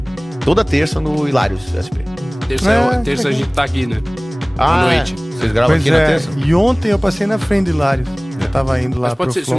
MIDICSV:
0, 0, Header, 1, 4, 480
1, 0, Start_track
1, 0, Tempo, 500000
1, 885, Time_signature, 4, 2, 24, 8
1, 8611, End_track
2, 0, Start_track
2, 0, Title_t, "Ambient pad"
2, 0, Program_c, 0, 92
2, 0, Note_on_c, 0, 61, 74
2, 0, Note_on_c, 0, 66, 91
2, 0, Note_on_c, 0, 78, 77
2, 3126, Note_on_c, 0, 83, 72
2, 3162, Note_off_c, 0, 78, 0
2, 6965, Note_on_c, 0, 78, 75
2, 7004, Note_off_c, 0, 83, 0
2, 8611, Note_off_c, 0, 61, 0
2, 8611, Note_off_c, 0, 66, 0
2, 8611, Note_off_c, 0, 78, 0
2, 8611, End_track
3, 0, Start_track
3, 0, Title_t, "Acid bass"
3, 0, Program_c, 1, 38
3, 60, Note_on_c, 1, 54, 108
3, 146, Note_off_c, 1, 54, 0
3, 164, Note_on_c, 1, 52, 76
3, 301, Note_on_c, 1, 46, 103
3, 315, Note_off_c, 1, 52, 0
3, 406, Note_on_c, 1, 42, 104
3, 420, Note_off_c, 1, 46, 0
3, 542, Note_on_c, 1, 44, 106
3, 556, Note_off_c, 1, 42, 0
3, 599, Note_off_c, 1, 44, 0
3, 645, Note_on_c, 1, 40, 104
3, 782, Note_on_c, 1, 54, 106
3, 796, Note_off_c, 1, 40, 0
3, 839, Note_off_c, 1, 54, 0
3, 885, Note_on_c, 1, 42, 89
3, 960, Note_off_c, 1, 42, 0
3, 1021, Note_on_c, 1, 54, 104
3, 1107, Note_off_c, 1, 54, 0
3, 1125, Note_on_c, 1, 52, 76
3, 1261, Note_on_c, 1, 46, 97
3, 1275, Note_off_c, 1, 52, 0
3, 1363, Note_on_c, 1, 42, 106
3, 1378, Note_off_c, 1, 46, 0
3, 1500, Note_on_c, 1, 44, 104
3, 1514, Note_off_c, 1, 42, 0
3, 1557, Note_off_c, 1, 44, 0
3, 1603, Note_on_c, 1, 40, 103
3, 1741, Note_on_c, 1, 54, 103
3, 1755, Note_off_c, 1, 40, 0
3, 1798, Note_off_c, 1, 54, 0
3, 1845, Note_on_c, 1, 42, 85
3, 1920, Note_off_c, 1, 42, 0
3, 1980, Note_on_c, 1, 54, 104
3, 2066, Note_off_c, 1, 54, 0
3, 2084, Note_on_c, 1, 52, 78
3, 2220, Note_on_c, 1, 46, 106
3, 2235, Note_off_c, 1, 52, 0
3, 2324, Note_on_c, 1, 42, 106
3, 2338, Note_off_c, 1, 46, 0
3, 2460, Note_on_c, 1, 44, 103
3, 2475, Note_off_c, 1, 42, 0
3, 2518, Note_off_c, 1, 44, 0
3, 2563, Note_on_c, 1, 40, 106
3, 2700, Note_on_c, 1, 54, 107
3, 2714, Note_off_c, 1, 40, 0
3, 2757, Note_off_c, 1, 54, 0
3, 2803, Note_on_c, 1, 42, 85
3, 2879, Note_off_c, 1, 42, 0
3, 2939, Note_on_c, 1, 54, 105
3, 3026, Note_off_c, 1, 54, 0
3, 3043, Note_on_c, 1, 52, 76
3, 3179, Note_on_c, 1, 46, 107
3, 3193, Note_off_c, 1, 52, 0
3, 3284, Note_on_c, 1, 42, 104
3, 3298, Note_off_c, 1, 46, 0
3, 3420, Note_on_c, 1, 44, 106
3, 3434, Note_off_c, 1, 42, 0
3, 3477, Note_off_c, 1, 44, 0
3, 3523, Note_on_c, 1, 40, 100
3, 3659, Note_on_c, 1, 54, 102
3, 3674, Note_off_c, 1, 40, 0
3, 3717, Note_off_c, 1, 54, 0
3, 3764, Note_on_c, 1, 42, 85
3, 3839, Note_off_c, 1, 42, 0
3, 3900, Note_on_c, 1, 54, 99
3, 3986, Note_off_c, 1, 54, 0
3, 4004, Note_on_c, 1, 52, 79
3, 4140, Note_on_c, 1, 46, 101
3, 4155, Note_off_c, 1, 52, 0
3, 4244, Note_on_c, 1, 42, 104
3, 4259, Note_off_c, 1, 46, 0
3, 4380, Note_on_c, 1, 44, 104
3, 4394, Note_off_c, 1, 42, 0
3, 4438, Note_off_c, 1, 44, 0
3, 4484, Note_on_c, 1, 40, 105
3, 4621, Note_on_c, 1, 54, 105
3, 4635, Note_off_c, 1, 40, 0
3, 4678, Note_off_c, 1, 54, 0
3, 4724, Note_on_c, 1, 42, 87
3, 4799, Note_off_c, 1, 42, 0
3, 4860, Note_on_c, 1, 54, 103
3, 4946, Note_off_c, 1, 54, 0
3, 4964, Note_on_c, 1, 52, 80
3, 5100, Note_on_c, 1, 46, 102
3, 5114, Note_off_c, 1, 52, 0
3, 5204, Note_on_c, 1, 42, 101
3, 5218, Note_off_c, 1, 46, 0
3, 5341, Note_on_c, 1, 44, 107
3, 5355, Note_off_c, 1, 42, 0
3, 5398, Note_off_c, 1, 44, 0
3, 5443, Note_on_c, 1, 40, 99
3, 5580, Note_on_c, 1, 54, 111
3, 5595, Note_off_c, 1, 40, 0
3, 5638, Note_off_c, 1, 54, 0
3, 5684, Note_on_c, 1, 42, 85
3, 5759, Note_off_c, 1, 42, 0
3, 5821, Note_on_c, 1, 54, 101
3, 5906, Note_off_c, 1, 54, 0
3, 5925, Note_on_c, 1, 52, 78
3, 6061, Note_on_c, 1, 46, 101
3, 6075, Note_off_c, 1, 52, 0
3, 6164, Note_on_c, 1, 42, 103
3, 6179, Note_off_c, 1, 46, 0
3, 6301, Note_on_c, 1, 44, 100
3, 6316, Note_off_c, 1, 42, 0
3, 6358, Note_off_c, 1, 44, 0
3, 6404, Note_on_c, 1, 40, 102
3, 6541, Note_on_c, 1, 54, 104
3, 6556, Note_off_c, 1, 40, 0
3, 6598, Note_off_c, 1, 54, 0
3, 6645, Note_on_c, 1, 42, 84
3, 6720, Note_off_c, 1, 42, 0
3, 6781, Note_on_c, 1, 54, 103
3, 6866, Note_off_c, 1, 54, 0
3, 6884, Note_on_c, 1, 52, 75
3, 7019, Note_on_c, 1, 46, 98
3, 7034, Note_off_c, 1, 52, 0
3, 7124, Note_on_c, 1, 42, 108
3, 7139, Note_off_c, 1, 46, 0
3, 7260, Note_on_c, 1, 44, 106
3, 7274, Note_off_c, 1, 42, 0
3, 7317, Note_off_c, 1, 44, 0
3, 7363, Note_on_c, 1, 40, 100
3, 7500, Note_on_c, 1, 54, 108
3, 7514, Note_off_c, 1, 40, 0
3, 7558, Note_off_c, 1, 54, 0
3, 7604, Note_on_c, 1, 42, 84
3, 7679, Note_off_c, 1, 42, 0
3, 7740, Note_on_c, 1, 54, 102
3, 7826, Note_off_c, 1, 54, 0
3, 7844, Note_on_c, 1, 52, 80
3, 7981, Note_on_c, 1, 46, 104
3, 7995, Note_off_c, 1, 52, 0
3, 8083, Note_on_c, 1, 42, 107
3, 8097, Note_off_c, 1, 46, 0
3, 8221, Note_on_c, 1, 44, 101
3, 8235, Note_off_c, 1, 42, 0
3, 8278, Note_off_c, 1, 44, 0
3, 8325, Note_on_c, 1, 40, 102
3, 8461, Note_on_c, 1, 54, 100
3, 8476, Note_off_c, 1, 40, 0
3, 8518, Note_off_c, 1, 54, 0
3, 8564, Note_on_c, 1, 42, 87
3, 8611, Note_off_c, 1, 42, 0
3, 8611, End_track
4, 0, Start_track
4, 0, Title_t, "Drums"
4, 58, Note_on_c, 9, 39, 35
4, 61, Note_on_c, 9, 42, 38
4, 154, Note_off_c, 9, 39, 0
4, 157, Note_off_c, 9, 42, 0
4, 165, Note_on_c, 9, 37, 66
4, 165, Note_on_c, 9, 46, 109
4, 170, Note_on_c, 9, 69, 79
4, 261, Note_off_c, 9, 37, 0
4, 261, Note_off_c, 9, 46, 0
4, 266, Note_off_c, 9, 69, 0
4, 302, Note_on_c, 9, 42, 40
4, 307, Note_on_c, 9, 69, 47
4, 398, Note_off_c, 9, 42, 0
4, 402, Note_on_c, 9, 39, 120
4, 403, Note_off_c, 9, 69, 0
4, 404, Note_on_c, 9, 36, 119
4, 405, Note_on_c, 9, 42, 65
4, 410, Note_on_c, 9, 69, 34
4, 498, Note_off_c, 9, 39, 0
4, 500, Note_off_c, 9, 36, 0
4, 501, Note_off_c, 9, 42, 0
4, 506, Note_off_c, 9, 69, 0
4, 540, Note_on_c, 9, 36, 60
4, 541, Note_on_c, 9, 42, 39
4, 636, Note_off_c, 9, 36, 0
4, 637, Note_off_c, 9, 42, 0
4, 644, Note_on_c, 9, 46, 105
4, 648, Note_on_c, 9, 69, 78
4, 740, Note_off_c, 9, 46, 0
4, 744, Note_off_c, 9, 69, 0
4, 781, Note_on_c, 9, 42, 39
4, 785, Note_on_c, 9, 69, 45
4, 877, Note_off_c, 9, 42, 0
4, 881, Note_off_c, 9, 69, 0
4, 884, Note_on_c, 9, 36, 116
4, 885, Note_on_c, 9, 42, 63
4, 890, Note_on_c, 9, 69, 32
4, 980, Note_off_c, 9, 36, 0
4, 981, Note_off_c, 9, 42, 0
4, 986, Note_off_c, 9, 69, 0
4, 1021, Note_on_c, 9, 42, 41
4, 1117, Note_off_c, 9, 42, 0
4, 1125, Note_on_c, 9, 46, 105
4, 1130, Note_on_c, 9, 69, 78
4, 1221, Note_off_c, 9, 46, 0
4, 1226, Note_off_c, 9, 69, 0
4, 1261, Note_on_c, 9, 42, 38
4, 1266, Note_on_c, 9, 69, 47
4, 1357, Note_off_c, 9, 42, 0
4, 1362, Note_off_c, 9, 69, 0
4, 1362, Note_on_c, 9, 39, 118
4, 1364, Note_on_c, 9, 36, 112
4, 1365, Note_on_c, 9, 42, 69
4, 1369, Note_on_c, 9, 69, 36
4, 1458, Note_off_c, 9, 39, 0
4, 1460, Note_off_c, 9, 36, 0
4, 1461, Note_off_c, 9, 42, 0
4, 1465, Note_off_c, 9, 69, 0
4, 1500, Note_on_c, 9, 42, 39
4, 1596, Note_off_c, 9, 42, 0
4, 1604, Note_on_c, 9, 46, 108
4, 1609, Note_on_c, 9, 69, 82
4, 1700, Note_off_c, 9, 46, 0
4, 1705, Note_off_c, 9, 69, 0
4, 1740, Note_on_c, 9, 42, 39
4, 1745, Note_on_c, 9, 69, 45
4, 1836, Note_off_c, 9, 42, 0
4, 1841, Note_off_c, 9, 69, 0
4, 1844, Note_on_c, 9, 36, 116
4, 1844, Note_on_c, 9, 42, 67
4, 1849, Note_on_c, 9, 69, 36
4, 1940, Note_off_c, 9, 36, 0
4, 1940, Note_off_c, 9, 42, 0
4, 1945, Note_off_c, 9, 69, 0
4, 1981, Note_on_c, 9, 42, 38
4, 2077, Note_off_c, 9, 42, 0
4, 2086, Note_on_c, 9, 37, 65
4, 2086, Note_on_c, 9, 46, 104
4, 2086, Note_on_c, 9, 47, 92
4, 2090, Note_on_c, 9, 69, 82
4, 2182, Note_off_c, 9, 37, 0
4, 2182, Note_off_c, 9, 46, 0
4, 2182, Note_off_c, 9, 47, 0
4, 2186, Note_off_c, 9, 69, 0
4, 2222, Note_on_c, 9, 42, 42
4, 2226, Note_on_c, 9, 69, 47
4, 2318, Note_off_c, 9, 42, 0
4, 2322, Note_off_c, 9, 69, 0
4, 2323, Note_on_c, 9, 36, 123
4, 2323, Note_on_c, 9, 39, 115
4, 2326, Note_on_c, 9, 46, 62
4, 2330, Note_on_c, 9, 69, 35
4, 2419, Note_off_c, 9, 36, 0
4, 2419, Note_off_c, 9, 39, 0
4, 2422, Note_off_c, 9, 46, 0
4, 2426, Note_off_c, 9, 69, 0
4, 2460, Note_on_c, 9, 36, 59
4, 2461, Note_on_c, 9, 42, 39
4, 2556, Note_off_c, 9, 36, 0
4, 2557, Note_off_c, 9, 42, 0
4, 2566, Note_on_c, 9, 46, 102
4, 2570, Note_on_c, 9, 69, 84
4, 2662, Note_off_c, 9, 46, 0
4, 2666, Note_off_c, 9, 69, 0
4, 2701, Note_on_c, 9, 42, 40
4, 2705, Note_on_c, 9, 69, 46
4, 2797, Note_off_c, 9, 42, 0
4, 2801, Note_off_c, 9, 69, 0
4, 2803, Note_on_c, 9, 36, 118
4, 2803, Note_on_c, 9, 42, 66
4, 2808, Note_on_c, 9, 69, 36
4, 2899, Note_off_c, 9, 36, 0
4, 2899, Note_off_c, 9, 42, 0
4, 2904, Note_off_c, 9, 69, 0
4, 2941, Note_on_c, 9, 42, 41
4, 3037, Note_off_c, 9, 42, 0
4, 3044, Note_on_c, 9, 46, 104
4, 3048, Note_on_c, 9, 69, 83
4, 3140, Note_off_c, 9, 46, 0
4, 3144, Note_off_c, 9, 69, 0
4, 3180, Note_on_c, 9, 42, 41
4, 3185, Note_on_c, 9, 69, 45
4, 3276, Note_off_c, 9, 42, 0
4, 3281, Note_off_c, 9, 69, 0
4, 3281, Note_on_c, 9, 39, 123
4, 3283, Note_on_c, 9, 36, 115
4, 3284, Note_on_c, 9, 42, 73
4, 3289, Note_on_c, 9, 69, 36
4, 3377, Note_off_c, 9, 39, 0
4, 3379, Note_off_c, 9, 36, 0
4, 3380, Note_off_c, 9, 42, 0
4, 3385, Note_off_c, 9, 69, 0
4, 3420, Note_on_c, 9, 42, 40
4, 3516, Note_off_c, 9, 42, 0
4, 3524, Note_on_c, 9, 46, 103
4, 3528, Note_on_c, 9, 69, 84
4, 3620, Note_off_c, 9, 46, 0
4, 3624, Note_off_c, 9, 69, 0
4, 3661, Note_on_c, 9, 42, 41
4, 3665, Note_on_c, 9, 69, 47
4, 3757, Note_off_c, 9, 42, 0
4, 3761, Note_off_c, 9, 69, 0
4, 3764, Note_on_c, 9, 36, 116
4, 3764, Note_on_c, 9, 42, 67
4, 3764, Note_on_c, 9, 47, 81
4, 3769, Note_on_c, 9, 69, 38
4, 3860, Note_off_c, 9, 36, 0
4, 3860, Note_off_c, 9, 42, 0
4, 3860, Note_off_c, 9, 47, 0
4, 3865, Note_off_c, 9, 69, 0
4, 3898, Note_on_c, 9, 39, 37
4, 3900, Note_on_c, 9, 42, 39
4, 3994, Note_off_c, 9, 39, 0
4, 3996, Note_off_c, 9, 42, 0
4, 4004, Note_on_c, 9, 37, 64
4, 4004, Note_on_c, 9, 46, 102
4, 4009, Note_on_c, 9, 69, 83
4, 4100, Note_off_c, 9, 37, 0
4, 4100, Note_off_c, 9, 46, 0
4, 4105, Note_off_c, 9, 69, 0
4, 4140, Note_on_c, 9, 42, 41
4, 4145, Note_on_c, 9, 69, 50
4, 4236, Note_off_c, 9, 42, 0
4, 4241, Note_off_c, 9, 69, 0
4, 4242, Note_on_c, 9, 39, 117
4, 4244, Note_on_c, 9, 36, 113
4, 4245, Note_on_c, 9, 42, 70
4, 4250, Note_on_c, 9, 69, 38
4, 4338, Note_off_c, 9, 39, 0
4, 4340, Note_off_c, 9, 36, 0
4, 4341, Note_off_c, 9, 42, 0
4, 4346, Note_off_c, 9, 69, 0
4, 4380, Note_on_c, 9, 36, 58
4, 4381, Note_on_c, 9, 42, 41
4, 4476, Note_off_c, 9, 36, 0
4, 4477, Note_off_c, 9, 42, 0
4, 4485, Note_on_c, 9, 46, 98
4, 4489, Note_on_c, 9, 69, 84
4, 4581, Note_off_c, 9, 46, 0
4, 4585, Note_off_c, 9, 69, 0
4, 4621, Note_on_c, 9, 42, 42
4, 4625, Note_on_c, 9, 69, 47
4, 4717, Note_off_c, 9, 42, 0
4, 4721, Note_off_c, 9, 69, 0
4, 4724, Note_on_c, 9, 36, 117
4, 4725, Note_on_c, 9, 42, 66
4, 4729, Note_on_c, 9, 69, 35
4, 4820, Note_off_c, 9, 36, 0
4, 4821, Note_off_c, 9, 42, 0
4, 4825, Note_off_c, 9, 69, 0
4, 4861, Note_on_c, 9, 42, 44
4, 4957, Note_off_c, 9, 42, 0
4, 4964, Note_on_c, 9, 46, 98
4, 4968, Note_on_c, 9, 69, 81
4, 5060, Note_off_c, 9, 46, 0
4, 5064, Note_off_c, 9, 69, 0
4, 5101, Note_on_c, 9, 42, 42
4, 5106, Note_on_c, 9, 69, 45
4, 5197, Note_off_c, 9, 42, 0
4, 5201, Note_on_c, 9, 39, 127
4, 5202, Note_off_c, 9, 69, 0
4, 5204, Note_on_c, 9, 36, 114
4, 5204, Note_on_c, 9, 42, 75
4, 5209, Note_on_c, 9, 69, 38
4, 5297, Note_off_c, 9, 39, 0
4, 5300, Note_off_c, 9, 36, 0
4, 5300, Note_off_c, 9, 42, 0
4, 5305, Note_off_c, 9, 69, 0
4, 5337, Note_on_c, 9, 39, 36
4, 5340, Note_on_c, 9, 42, 41
4, 5433, Note_off_c, 9, 39, 0
4, 5436, Note_off_c, 9, 42, 0
4, 5444, Note_on_c, 9, 46, 108
4, 5444, Note_on_c, 9, 47, 83
4, 5448, Note_on_c, 9, 69, 84
4, 5540, Note_off_c, 9, 46, 0
4, 5540, Note_off_c, 9, 47, 0
4, 5544, Note_off_c, 9, 69, 0
4, 5580, Note_on_c, 9, 42, 42
4, 5585, Note_on_c, 9, 69, 46
4, 5676, Note_off_c, 9, 42, 0
4, 5681, Note_off_c, 9, 69, 0
4, 5684, Note_on_c, 9, 36, 119
4, 5684, Note_on_c, 9, 42, 70
4, 5689, Note_on_c, 9, 69, 36
4, 5780, Note_off_c, 9, 36, 0
4, 5780, Note_off_c, 9, 42, 0
4, 5785, Note_off_c, 9, 69, 0
4, 5820, Note_on_c, 9, 42, 40
4, 5916, Note_off_c, 9, 42, 0
4, 5924, Note_on_c, 9, 37, 61
4, 5924, Note_on_c, 9, 46, 101
4, 5924, Note_on_c, 9, 47, 88
4, 5929, Note_on_c, 9, 69, 81
4, 6020, Note_off_c, 9, 37, 0
4, 6020, Note_off_c, 9, 46, 0
4, 6020, Note_off_c, 9, 47, 0
4, 6025, Note_off_c, 9, 69, 0
4, 6061, Note_on_c, 9, 42, 44
4, 6061, Note_on_c, 9, 47, 84
4, 6065, Note_on_c, 9, 69, 50
4, 6157, Note_off_c, 9, 42, 0
4, 6157, Note_off_c, 9, 47, 0
4, 6161, Note_off_c, 9, 69, 0
4, 6163, Note_on_c, 9, 39, 126
4, 6164, Note_on_c, 9, 36, 117
4, 6166, Note_on_c, 9, 46, 60
4, 6171, Note_on_c, 9, 69, 36
4, 6259, Note_off_c, 9, 39, 0
4, 6260, Note_off_c, 9, 36, 0
4, 6262, Note_off_c, 9, 46, 0
4, 6267, Note_off_c, 9, 69, 0
4, 6300, Note_on_c, 9, 36, 57
4, 6302, Note_on_c, 9, 42, 45
4, 6396, Note_off_c, 9, 36, 0
4, 6398, Note_off_c, 9, 42, 0
4, 6406, Note_on_c, 9, 46, 106
4, 6410, Note_on_c, 9, 69, 76
4, 6502, Note_off_c, 9, 46, 0
4, 6506, Note_off_c, 9, 69, 0
4, 6542, Note_on_c, 9, 42, 43
4, 6546, Note_on_c, 9, 69, 48
4, 6638, Note_off_c, 9, 42, 0
4, 6642, Note_off_c, 9, 69, 0
4, 6644, Note_on_c, 9, 36, 120
4, 6646, Note_on_c, 9, 42, 68
4, 6646, Note_on_c, 9, 49, 75
4, 6650, Note_on_c, 9, 69, 33
4, 6740, Note_off_c, 9, 36, 0
4, 6742, Note_off_c, 9, 42, 0
4, 6742, Note_off_c, 9, 49, 0
4, 6746, Note_off_c, 9, 69, 0
4, 6783, Note_on_c, 9, 42, 43
4, 6879, Note_off_c, 9, 42, 0
4, 6886, Note_on_c, 9, 46, 103
4, 6891, Note_on_c, 9, 69, 82
4, 6982, Note_off_c, 9, 46, 0
4, 6987, Note_off_c, 9, 69, 0
4, 7022, Note_on_c, 9, 42, 43
4, 7027, Note_on_c, 9, 69, 46
4, 7118, Note_off_c, 9, 42, 0
4, 7122, Note_on_c, 9, 39, 127
4, 7123, Note_off_c, 9, 69, 0
4, 7124, Note_on_c, 9, 36, 118
4, 7125, Note_on_c, 9, 42, 76
4, 7130, Note_on_c, 9, 69, 35
4, 7218, Note_off_c, 9, 39, 0
4, 7220, Note_off_c, 9, 36, 0
4, 7221, Note_off_c, 9, 42, 0
4, 7226, Note_off_c, 9, 69, 0
4, 7262, Note_on_c, 9, 42, 40
4, 7358, Note_off_c, 9, 42, 0
4, 7364, Note_on_c, 9, 46, 105
4, 7369, Note_on_c, 9, 69, 77
4, 7460, Note_off_c, 9, 46, 0
4, 7465, Note_off_c, 9, 69, 0
4, 7501, Note_on_c, 9, 42, 40
4, 7506, Note_on_c, 9, 69, 45
4, 7597, Note_off_c, 9, 42, 0
4, 7602, Note_off_c, 9, 69, 0
4, 7604, Note_on_c, 9, 36, 120
4, 7605, Note_on_c, 9, 42, 68
4, 7605, Note_on_c, 9, 47, 83
4, 7609, Note_on_c, 9, 69, 35
4, 7700, Note_off_c, 9, 36, 0
4, 7701, Note_off_c, 9, 42, 0
4, 7701, Note_off_c, 9, 47, 0
4, 7705, Note_off_c, 9, 69, 0
4, 7738, Note_on_c, 9, 39, 37
4, 7741, Note_on_c, 9, 42, 40
4, 7834, Note_off_c, 9, 39, 0
4, 7837, Note_off_c, 9, 42, 0
4, 7845, Note_on_c, 9, 37, 57
4, 7845, Note_on_c, 9, 46, 105
4, 7850, Note_on_c, 9, 69, 81
4, 7941, Note_off_c, 9, 37, 0
4, 7941, Note_off_c, 9, 46, 0
4, 7946, Note_off_c, 9, 69, 0
4, 7981, Note_on_c, 9, 42, 42
4, 7986, Note_on_c, 9, 69, 46
4, 8077, Note_off_c, 9, 42, 0
4, 8082, Note_off_c, 9, 69, 0
4, 8082, Note_on_c, 9, 39, 122
4, 8084, Note_on_c, 9, 36, 126
4, 8085, Note_on_c, 9, 42, 69
4, 8090, Note_on_c, 9, 69, 34
4, 8178, Note_off_c, 9, 39, 0
4, 8180, Note_off_c, 9, 36, 0
4, 8181, Note_off_c, 9, 42, 0
4, 8186, Note_off_c, 9, 69, 0
4, 8220, Note_on_c, 9, 36, 62
4, 8222, Note_on_c, 9, 42, 43
4, 8316, Note_off_c, 9, 36, 0
4, 8318, Note_off_c, 9, 42, 0
4, 8325, Note_on_c, 9, 46, 103
4, 8330, Note_on_c, 9, 69, 78
4, 8421, Note_off_c, 9, 46, 0
4, 8426, Note_off_c, 9, 69, 0
4, 8462, Note_on_c, 9, 42, 41
4, 8466, Note_on_c, 9, 69, 46
4, 8558, Note_off_c, 9, 42, 0
4, 8562, Note_off_c, 9, 69, 0
4, 8564, Note_on_c, 9, 36, 123
4, 8565, Note_on_c, 9, 42, 68
4, 8570, Note_on_c, 9, 69, 31
4, 8611, Note_off_c, 9, 36, 0
4, 8611, Note_off_c, 9, 42, 0
4, 8611, Note_off_c, 9, 69, 0
4, 8611, End_track
0, 0, End_of_file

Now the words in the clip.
Toda terça no Hilários SP. Terça, É, terça que a gente tá aqui, né? Ah, À noite. Vocês gravam Pois aqui na é, terça? e ontem eu passei na frente, Hilários. Eu tava indo lá Mas pode pro ser, se Flow.